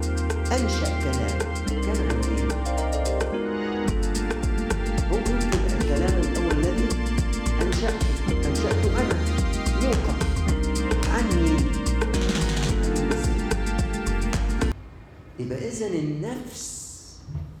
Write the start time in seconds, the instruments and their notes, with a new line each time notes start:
Already playing: analog synth bass D#2, tine electric piano G3 C4 D#4 F4 A#4, analog synth pad G4 C5 F5 C6
0.03 shaker
0.17 shaker
0.30 cross-stick, shaker
0.45 shaker
0.58 shaker
0.72 shaker
0.85 shaker
1.00 shaker
1.13 shaker
1.29 shaker
1.40 cross-stick, shaker
1.56 shaker
1.66 analog synth bass C2, tine electric piano G3 C4 D4 D#4, analog synth pad A#4 D5, shaker
1.71 tine electric piano A4
1.77 tine electric piano A#4
1.82 shaker
1.95 shaker
2.10 cross-stick, shaker
2.23 shaker
2.37 shaker
2.50 tine electric piano D5 G5, cross-stick, shaker
2.66 tine electric piano C5 F5, shaker
2.78 tine electric piano A#4 D#5, shaker
2.93 tine electric piano A4 D5, shaker
3.05 tine electric piano G4 C5, shaker
3.20 tine electric piano F4 A#4, cross-stick, shaker
3.32 tine electric piano G#3 B3 D#4 F#4 A#4, analog synth pad B3 G#4 F#5 A#5
3.86 log drum bass G1, tine electric piano G3 A#3 D4 F4, analog synth pad A#3 G4 F5 A5, kick, shaker
3.91 tine electric piano A4
4.03 shaker
4.15 high conga, shaker
4.31 log drum bass A#1, cross-stick, shaker
4.43 kick, shaker
4.58 high conga, shaker
4.70 log drum bass G1, cross-stick, low conga, shaker
4.86 high conga, shaker
4.98 kick, low conga, shaker
5.13 high conga, shaker
5.26 log drum bass F1, high conga, shaker
5.41 high conga, shaker
5.53 log drum bass G1, kick, clap, low conga, shaker
5.68 high conga, shaker
5.78 log drum bass A#1, tine electric piano A#3 C4 D4 F4, analog synth pad D5 C6, kick, cross-stick, open hi-hat, low conga, shaker
5.83 tine electric piano A4
5.96 log drum bass C2, shaker
6.08 log drum bass A#1, kick, shaker
6.23 shaker
6.35 high conga, shaker
6.51 log drum bass A1, cross-stick, shaker
6.63 kick, shaker
6.78 high conga, shaker
6.90 log drum bass A#1, low conga, shaker
7.06 high conga, shaker
7.18 kick, low conga, shaker
7.33 high conga, shaker
7.46 log drum bass A1, high conga, shaker
7.61 cross-stick, high conga, shaker
7.73 kick, clap, low conga, shaker
7.88 cross-stick, high conga, shaker
8.00 log drum bass A#1, kick, open hi-hat, low conga, shaker
8.16 shaker
8.26 log drum bass D#2, tine electric piano G3 C4 D#4 F4, analog synth pad G4 D#5 F5, kick, shaker
8.31 tine electric piano A#4
8.43 shaker
8.55 high conga, shaker
8.71 log drum bass F2, cross-stick, shaker
8.83 kick, shaker
8.98 high conga, shaker
9.11 log drum bass D#2, cross-stick, low conga, shaker
9.26 high conga, shaker
9.38 kick, low conga, shaker
9.53 high conga, shaker
9.66 log drum bass A#1, high conga, shaker
9.81 high conga, shaker
9.93 log drum bass C2, kick, clap, low conga, shaker
10.08 high conga, shaker
10.20 log drum bass D2, kick, cross-stick, open hi-hat, low conga, shaker
10.36 log drum bass D#2, shaker
10.46 log drum bass C2, tine electric piano G3 C4 D4 D#4, analog synth pad A#4 C5 D5, kick, shaker
10.51 tine electric piano A#4
10.63 shaker
10.76 high conga, shaker
10.91 log drum bass A#1, cross-stick, shaker
11.04 kick, clap, shaker
11.18 high conga, shaker
11.31 log drum bass C2, low conga, shaker
11.46 high conga, shaker
11.58 kick, low conga, shaker
11.73 high conga, shaker
11.86 log drum bass A#1, high conga, shaker
12.01 cross-stick, high conga, shaker
12.13 tine electric piano G#3 B3 D#4 F#4 A#4, analog synth pad B3 G#4 F#5 A#5, kick, snare, low conga, shaker
12.21 snare
12.29 snare, high conga, shaker
12.35 snare
12.41 log drum bass G#1, open hi-hat, low conga, shaker
12.49 snare
12.57 snare, shaker
12.63 tine electric piano G3, snare
12.68 log drum bass G1, tine electric piano A#3 D4 F4 A4, analog synth pad A#3 G4 F5 A5, kick, shaker
12.83 shaker
12.96 high conga, shaker
13.11 log drum bass A#1, cross-stick, shaker
13.24 kick, shaker
13.38 high conga, shaker
13.51 log drum bass G1, cross-stick, low conga, shaker
13.67 high conga, shaker
13.79 kick, low conga, shaker
13.94 high conga, shaker
14.07 log drum bass F1, high conga, shaker
14.21 high conga, shaker
14.34 log drum bass G1, kick, clap, low conga, shaker
14.49 high conga, shaker
14.59 log drum bass A#1, tine electric piano A#3 C4 D4 F4, analog synth pad D5 A5 C6, kick, cross-stick, open hi-hat, low conga, shaker
14.64 tine electric piano A4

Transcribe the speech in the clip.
أنشأ كلام. كان عن مين؟ هو بيقول كده الكلام الأول الذي انشاته انشاته أنا لوقا. عن مين؟ عن المسيح. يبقى اذا النفس